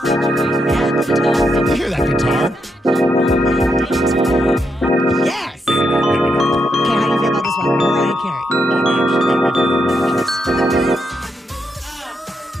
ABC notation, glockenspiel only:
X:1
M:4/4
L:1/16
Q:"Swing 16ths" 1/4=85
K:Fphr
V:1 name="Glockenspiel"
z16 | z16 | e'2 c'2 d'2 d'4 b2 e'2 z2 | f'2 =d'2 e'2 e'4 =g'3 z3 |]